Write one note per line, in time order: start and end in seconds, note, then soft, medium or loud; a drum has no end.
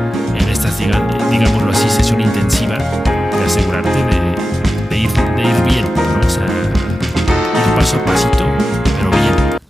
0.00 0.93 A#2 medium
0.00 0.93 A#3 medium
0.00 0.94 C#4 medium
0.00 3.07 D#4 medium
0.00 0.50 F4 loud
0.00 0.94 G#4 loud
0.00 muted clean electric guitar stroke medium
0.14 0.29 G#3 medium
0.14 0.29 C#4 medium
0.14 0.28 F4 medium
0.14 0.28 A#4 medium
0.14 open hi-hat soft
0.14 muted conga soft
0.14 high conga medium
0.27 0.37 A#1 medium
0.27 muted clean electric guitar stroke soft
0.27 closed hi-hat soft
0.40 0.66 C#2 medium
0.40 0.56 G#3 medium
0.40 0.56 C#4 medium
0.40 0.56 F4 medium
0.40 kick loud
0.40 snare loud
0.40 closed hi-hat medium
0.40 muted conga soft
0.44 0.55 A#4 medium
0.55 muted clean electric guitar stroke soft
0.55 high conga medium
0.66 0.86 A1 medium
0.66 muted clean electric guitar stroke soft
0.66 open hi-hat medium
0.66 muted conga soft
0.66 low conga medium
0.81 0.93 G#3 medium
0.81 0.93 C#4 medium
0.81 0.92 F4 medium
0.81 0.92 A#4 medium
0.81 closed hi-hat soft
0.92 1.12 A#1 loud
0.92 1.15 A#2 medium
0.92 1.09 G#3 medium
0.92 1.15 A#3 medium
0.92 1.15 C#4 medium
0.92 1.09 C#4 medium
0.92 1.10 F4 medium
0.92 1.16 G#4 medium
0.92 1.10 A#4 medium
0.92 kick loud
0.92 closed hi-hat soft
0.92 muted conga soft
1.19 1.63 A#2 medium
1.19 1.33 G#3 medium
1.19 1.63 A#3 medium
1.19 1.64 C#4 medium
1.19 1.33 C#4 medium
1.19 1.33 F4 medium
1.19 1.64 G#4 medium
1.19 1.34 C5 medium
1.19 open hi-hat medium
1.19 muted conga soft
1.34 1.43 A#2 medium
1.34 1.46 G#3 soft
1.34 1.46 C#4 soft
1.34 1.46 F4 medium
1.34 1.45 A#4 medium
1.34 closed hi-hat soft
1.34 high conga medium
1.45 muted clean electric guitar stroke soft
1.45 kick loud
1.45 snare loud
1.45 closed hi-hat medium
1.60 1.72 G#3 medium
1.60 1.72 C#4 medium
1.60 1.72 F4 medium
1.60 1.71 A#4 medium
1.60 low conga medium
1.73 2.00 G#2 medium
1.73 2.58 A#2 loud
1.73 1.88 G#3 medium
1.73 2.59 A#3 medium
1.73 1.88 C#4 medium
1.73 2.59 C#4 medium
1.73 1.87 F4 medium
1.73 2.60 G#4 loud
1.73 1.86 A#4 loud
1.73 open hi-hat medium
1.86 muted clean electric guitar stroke medium
1.86 closed hi-hat soft
1.86 high conga medium
1.99 2.19 A#2 medium
1.99 kick loud
1.99 closed hi-hat medium
1.99 muted conga soft
2.14 muted clean electric guitar stroke soft
2.25 2.41 G#3 medium
2.25 2.40 C#4 medium
2.25 2.40 F4 medium
2.25 2.39 A#4 medium
2.25 2.51 C#5 medium
2.25 open hi-hat medium
2.25 muted conga soft
2.25 high conga medium
2.40 2.49 A#1 medium
2.40 muted clean electric guitar stroke soft
2.40 closed hi-hat soft
2.53 2.68 G#3 medium
2.53 2.66 C#4 medium
2.53 2.66 F4 medium
2.53 2.65 A#4 loud
2.53 2.78 D#5 medium
2.53 kick loud
2.53 snare loud
2.53 closed hi-hat medium
2.66 muted clean electric guitar stroke soft
2.66 high conga medium
2.78 2.98 E1 medium
2.78 3.04 F5 medium
2.78 muted clean electric guitar stroke soft
2.78 open hi-hat medium
2.78 muted conga soft
2.78 low conga medium
2.92 3.04 G#3 soft
2.92 3.04 C#4 medium
2.92 3.04 F4 medium
2.92 3.03 A#4 medium
2.92 closed hi-hat soft
3.05 3.25 F1 loud
3.05 3.27 F3 medium
3.05 3.21 G#3 medium
3.05 3.28 C4 medium
3.05 3.21 D#4 medium
3.05 3.28 D#4 medium
3.05 3.21 F4 medium
3.05 3.28 G#4 loud
3.05 3.22 C5 medium
3.05 kick loud
3.05 closed hi-hat medium
3.31 3.75 F3 medium
3.31 3.44 G#3 medium
3.31 3.76 C4 medium
3.31 3.44 D#4 medium
3.31 3.76 D#4 medium
3.31 3.44 F4 medium
3.31 3.76 G#4 medium
3.31 3.44 D#5 medium
3.31 open hi-hat medium
3.31 muted conga soft
3.46 3.55 F2 medium
3.46 3.58 G#3 soft
3.46 3.57 D#4 medium
3.46 3.57 F4 medium
3.46 3.57 C5 medium
3.46 closed hi-hat soft
3.46 high conga medium
3.59 muted clean electric guitar stroke soft
3.59 kick loud
3.59 snare loud
3.59 closed hi-hat medium
3.74 3.84 G#3 medium
3.74 3.84 D#4 medium
3.74 3.84 F4 medium
3.74 3.84 C5 medium
3.74 low conga medium
3.85 4.04 F1 medium
3.85 4.70 F3 medium
3.85 4.00 G#3 medium
3.85 4.71 C4 medium
3.85 4.00 D#4 medium
3.85 4.71 D#4 medium
3.85 3.99 F4 medium
3.85 4.71 G#4 loud
3.85 3.98 C5 medium
3.85 open hi-hat medium
3.99 muted clean electric guitar stroke soft
3.99 closed hi-hat soft
3.99 high conga soft
4.12 4.31 F2 loud
4.12 kick loud
4.12 closed hi-hat medium
4.12 muted conga soft
4.27 muted clean electric guitar stroke soft
4.37 4.53 G#3 medium
4.37 4.52 D#4 loud
4.37 4.51 F4 medium
4.37 4.51 C5 medium
4.37 open hi-hat soft
4.37 high conga medium
4.52 4.61 F1 medium
4.52 muted clean electric guitar stroke soft
4.52 closed hi-hat soft
4.63 4.84 G#1 loud
4.63 4.79 G#3 medium
4.63 4.78 D#4 medium
4.63 4.78 F4 medium
4.63 4.77 C5 medium
4.63 kick loud
4.63 snare loud
4.63 closed hi-hat medium
4.78 muted clean electric guitar stroke soft
4.78 high conga medium
4.91 5.18 E1 medium
4.91 muted clean electric guitar stroke soft
4.91 open hi-hat medium
4.91 muted conga soft
4.91 low conga medium
5.04 5.15 G#3 medium
5.04 5.16 D#4 medium
5.04 5.16 F4 medium
5.04 5.15 C5 medium
5.04 closed hi-hat soft
5.16 5.37 F1 loud
5.16 5.38 F3 medium
5.16 5.32 G#3 medium
5.16 5.39 C4 medium
5.16 5.32 D#4 medium
5.16 5.39 D#4 medium
5.16 5.33 F4 medium
5.16 5.39 G#4 medium
5.16 5.33 C5 medium
5.16 kick medium
5.16 closed hi-hat medium
5.43 5.86 F3 medium
5.43 5.56 G#3 medium
5.43 5.87 C4 medium
5.43 5.87 D#4 medium
5.43 5.56 D#4 medium
5.43 5.87 F4 loud
5.43 5.56 F4 medium
5.43 5.57 D#5 medium
5.43 open hi-hat medium
5.57 5.67 F2 medium
5.57 5.69 G#3 medium
5.57 5.69 D#4 soft
5.57 5.68 F4 medium
5.57 5.68 C5 medium
5.57 closed hi-hat soft
5.57 high conga medium
5.70 muted clean electric guitar stroke soft
5.70 kick loud
5.70 snare loud
5.70 closed hi-hat medium
5.83 5.95 G#3 soft
5.83 5.95 D#4 medium
5.83 5.95 F4 medium
5.83 5.95 C5 medium
5.83 low conga medium
5.95 6.15 D#2 medium
5.95 6.81 F3 medium
5.95 6.17 G#3 medium
5.95 6.82 C4 medium
5.95 6.82 D#4 medium
5.95 6.11 D#4 medium
5.95 6.10 F4 medium
5.95 6.82 A#4 loud
5.95 6.09 C5 medium
5.95 open hi-hat medium
5.95 muted conga soft
6.10 muted clean electric guitar stroke soft
6.10 closed hi-hat soft
6.10 high conga soft
6.22 6.33 F2 medium
6.22 kick loud
6.22 closed hi-hat medium
6.22 muted conga soft
6.36 6.45 F1 medium
6.36 muted clean electric guitar stroke soft
6.48 6.64 G#3 medium
6.48 6.62 D#4 medium
6.48 6.62 F4 medium
6.48 6.61 C5 medium
6.48 open hi-hat soft
6.48 muted conga soft
6.48 high conga medium
6.62 6.72 G#1 medium
6.62 muted clean electric guitar stroke soft
6.62 closed hi-hat soft
6.74 6.90 G#3 medium
6.74 6.89 D#4 medium
6.74 6.88 F4 medium
6.74 6.87 C5 medium
6.74 kick loud
6.74 snare medium
6.74 muted conga soft
6.88 6.98 F1 medium
6.88 muted clean electric guitar stroke soft
6.88 high conga medium
7.00 7.11 D#1 medium
7.00 muted clean electric guitar stroke soft
7.00 snare medium
7.00 low conga medium
7.15 7.24 E1 medium
7.15 7.26 G#3 soft
7.15 7.26 D#4 medium
7.15 7.26 F4 soft
7.15 7.26 C5 medium
7.15 snare medium
7.27 7.38 F1 loud
7.27 7.50 F3 medium
7.27 7.42 A3 medium
7.27 7.43 D#4 medium
7.27 7.50 D#4 medium
7.27 7.43 F#4 medium
7.27 7.50 F#4 medium
7.27 7.50 A4 loud
7.27 7.43 C5 medium
7.27 kick loud
7.27 crash loud
7.53 8.07 F3 medium
7.53 7.66 A3 medium
7.53 7.66 D#4 medium
7.53 8.07 D#4 medium
7.53 7.66 F#4 medium
7.53 8.07 F#4 medium
7.53 8.07 A4 loud
7.53 7.66 D#5 medium
7.53 open hi-hat medium
7.66 7.86 A1 loud
7.66 7.78 A3 soft
7.66 7.78 D#4 medium
7.66 7.78 F#4 medium
7.66 7.78 C5 medium
7.66 closed hi-hat soft
7.66 high conga medium
7.79 muted clean electric guitar stroke soft
7.79 kick loud
7.79 snare loud
7.79 closed hi-hat medium
7.79 muted conga soft
7.93 8.05 A3 medium
7.93 8.05 D#4 medium
7.93 8.04 F#4 medium
7.93 8.04 C5 medium
7.93 low conga medium
8.05 8.25 A#1 loud
8.05 8.92 A#2 loud
8.05 8.21 G#3 medium
8.05 8.92 A#3 medium
8.05 8.20 C#4 medium
8.05 8.92 C#4 medium
8.05 8.19 F4 loud
8.05 8.14 F#4 medium
8.05 8.19 A#4 loud
8.05 open hi-hat medium
8.15 8.96 G#4 loud
8.20 muted clean electric guitar stroke soft
8.20 closed hi-hat soft
8.33 kick loud
8.33 closed hi-hat medium
8.33 muted conga soft
8.45 8.55 C#2 medium
8.45 muted clean electric guitar stroke soft
8.58 8.74 G#3 medium
8.58 8.73 C#4 medium
8.58 8.72 F4 medium
8.58 8.72 A#4 medium
8.58 open hi-hat medium
8.58 high conga medium
8.72 8.82 A#1 medium
8.72 muted clean electric guitar stroke medium
8.72 closed hi-hat medium
8.85 9.05 C#2 loud
8.85 9.00 G#3 medium
8.85 9.01 C#4 medium
8.85 9.00 F4 loud
8.85 8.99 A#4 medium
8.85 kick loud
8.85 snare loud
8.85 closed hi-hat medium
8.85 muted conga soft
9.00 muted clean electric guitar stroke soft
9.00 high conga medium
9.10 9.30 C#2 loud
9.10 9.55 C#3 loud
9.10 9.55 A#3 loud
9.10 9.55 D#4 medium
9.10 9.55 F4 loud
9.10 muted clean electric guitar stroke soft
9.10 open hi-hat medium
9.10 muted conga soft
9.10 low conga medium
9.26 9.37 A#3 medium
9.26 9.37 D#4 medium
9.26 9.37 F4 medium
9.26 9.37 A#4 medium
9.26 closed hi-hat soft
9.38 9.48 C#2 loud
9.38 9.53 A#3 medium
9.38 9.54 D#4 medium
9.38 9.54 F4 medium
9.38 9.54 A#4 loud
9.38 kick loud
9.38 closed hi-hat medium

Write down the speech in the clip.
en estas, digámoslo así, sesión intensiva de asegurarte de, de, ir, de ir bien, ¿no? O sea, ir paso a pasito pero bien.